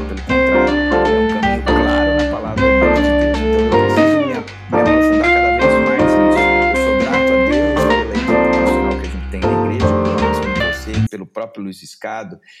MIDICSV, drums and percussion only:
0, 0, Header, 1, 2, 480
1, 0, Start_track
1, 0, Tempo, 380469
1, 365, Time_signature, 3, 2, 24, 8
1, 13963, End_track
2, 0, Start_track
2, 0, Title_t, "Drums"
2, 215, Note_on_c, 9, 51, 39
2, 341, Note_off_c, 9, 51, 0
2, 367, Note_on_c, 9, 51, 48
2, 493, Note_off_c, 9, 51, 0
2, 846, Note_on_c, 9, 44, 38
2, 846, Note_on_c, 9, 51, 54
2, 972, Note_off_c, 9, 44, 0
2, 972, Note_off_c, 9, 51, 0
2, 1156, Note_on_c, 9, 51, 36
2, 1282, Note_off_c, 9, 51, 0
2, 1325, Note_on_c, 9, 44, 45
2, 1325, Note_on_c, 9, 51, 50
2, 1451, Note_off_c, 9, 44, 0
2, 1451, Note_off_c, 9, 51, 0
2, 1630, Note_on_c, 9, 51, 39
2, 1756, Note_off_c, 9, 51, 0
2, 1798, Note_on_c, 9, 51, 50
2, 1924, Note_off_c, 9, 51, 0
2, 2116, Note_on_c, 9, 51, 65
2, 2119, Note_on_c, 9, 36, 74
2, 2242, Note_off_c, 9, 51, 0
2, 2245, Note_off_c, 9, 36, 0
2, 2764, Note_on_c, 9, 44, 51
2, 2764, Note_on_c, 9, 51, 55
2, 2891, Note_off_c, 9, 44, 0
2, 2891, Note_off_c, 9, 51, 0
2, 3247, Note_on_c, 9, 51, 58
2, 3374, Note_off_c, 9, 51, 0
2, 3727, Note_on_c, 9, 44, 47
2, 3727, Note_on_c, 9, 51, 53
2, 3853, Note_off_c, 9, 44, 0
2, 3853, Note_off_c, 9, 51, 0
2, 4051, Note_on_c, 9, 51, 38
2, 4177, Note_off_c, 9, 51, 0
2, 4211, Note_on_c, 9, 44, 52
2, 4211, Note_on_c, 9, 51, 60
2, 4338, Note_off_c, 9, 44, 0
2, 4338, Note_off_c, 9, 51, 0
2, 4520, Note_on_c, 9, 51, 39
2, 4646, Note_off_c, 9, 51, 0
2, 4690, Note_on_c, 9, 51, 52
2, 4816, Note_off_c, 9, 51, 0
2, 4998, Note_on_c, 9, 51, 61
2, 5004, Note_on_c, 9, 38, 74
2, 5124, Note_off_c, 9, 51, 0
2, 5131, Note_off_c, 9, 38, 0
2, 5165, Note_on_c, 9, 44, 49
2, 5291, Note_off_c, 9, 44, 0
2, 5479, Note_on_c, 9, 51, 36
2, 5605, Note_off_c, 9, 51, 0
2, 5645, Note_on_c, 9, 51, 48
2, 5771, Note_off_c, 9, 51, 0
2, 6125, Note_on_c, 9, 51, 48
2, 6251, Note_off_c, 9, 51, 0
2, 6452, Note_on_c, 9, 38, 35
2, 6578, Note_off_c, 9, 38, 0
2, 6605, Note_on_c, 9, 44, 50
2, 6605, Note_on_c, 9, 51, 55
2, 6731, Note_off_c, 9, 44, 0
2, 6731, Note_off_c, 9, 51, 0
2, 7082, Note_on_c, 9, 44, 46
2, 7082, Note_on_c, 9, 51, 56
2, 7208, Note_off_c, 9, 44, 0
2, 7208, Note_off_c, 9, 51, 0
2, 7392, Note_on_c, 9, 51, 39
2, 7519, Note_off_c, 9, 51, 0
2, 7560, Note_on_c, 9, 51, 51
2, 7686, Note_off_c, 9, 51, 0
2, 8041, Note_on_c, 9, 44, 39
2, 8041, Note_on_c, 9, 51, 54
2, 8167, Note_off_c, 9, 44, 0
2, 8167, Note_off_c, 9, 51, 0
2, 8349, Note_on_c, 9, 51, 39
2, 8475, Note_off_c, 9, 51, 0
2, 8521, Note_on_c, 9, 51, 48
2, 8647, Note_off_c, 9, 51, 0
2, 8830, Note_on_c, 9, 51, 41
2, 8837, Note_on_c, 9, 38, 43
2, 8956, Note_off_c, 9, 51, 0
2, 8963, Note_off_c, 9, 38, 0
2, 8999, Note_on_c, 9, 51, 52
2, 9125, Note_off_c, 9, 51, 0
2, 9490, Note_on_c, 9, 44, 43
2, 9490, Note_on_c, 9, 51, 54
2, 9616, Note_off_c, 9, 44, 0
2, 9616, Note_off_c, 9, 51, 0
2, 9797, Note_on_c, 9, 51, 41
2, 9924, Note_off_c, 9, 51, 0
2, 9969, Note_on_c, 9, 44, 51
2, 9969, Note_on_c, 9, 51, 60
2, 10095, Note_off_c, 9, 44, 0
2, 10095, Note_off_c, 9, 51, 0
2, 10277, Note_on_c, 9, 51, 62
2, 10283, Note_on_c, 9, 38, 67
2, 10403, Note_off_c, 9, 51, 0
2, 10409, Note_off_c, 9, 38, 0
2, 10760, Note_on_c, 9, 51, 61
2, 10886, Note_off_c, 9, 51, 0
2, 10931, Note_on_c, 9, 44, 47
2, 11057, Note_off_c, 9, 44, 0
2, 11240, Note_on_c, 9, 51, 39
2, 11366, Note_off_c, 9, 51, 0
2, 11404, Note_on_c, 9, 51, 48
2, 11531, Note_off_c, 9, 51, 0
2, 11884, Note_on_c, 9, 51, 45
2, 12011, Note_off_c, 9, 51, 0
2, 12360, Note_on_c, 9, 44, 49
2, 12360, Note_on_c, 9, 51, 53
2, 12486, Note_off_c, 9, 44, 0
2, 12486, Note_off_c, 9, 51, 0
2, 12679, Note_on_c, 9, 51, 42
2, 12685, Note_on_c, 9, 38, 27
2, 12805, Note_off_c, 9, 51, 0
2, 12811, Note_off_c, 9, 38, 0
2, 12841, Note_on_c, 9, 44, 52
2, 12841, Note_on_c, 9, 51, 65
2, 12967, Note_off_c, 9, 44, 0
2, 12967, Note_off_c, 9, 51, 0
2, 13149, Note_on_c, 9, 51, 44
2, 13156, Note_on_c, 9, 36, 45
2, 13276, Note_off_c, 9, 51, 0
2, 13283, Note_off_c, 9, 36, 0
2, 13315, Note_on_c, 9, 51, 54
2, 13441, Note_off_c, 9, 51, 0
2, 13796, Note_on_c, 9, 44, 54
2, 13796, Note_on_c, 9, 51, 60
2, 13922, Note_off_c, 9, 44, 0
2, 13922, Note_off_c, 9, 51, 0
2, 13963, End_track
0, 0, End_of_file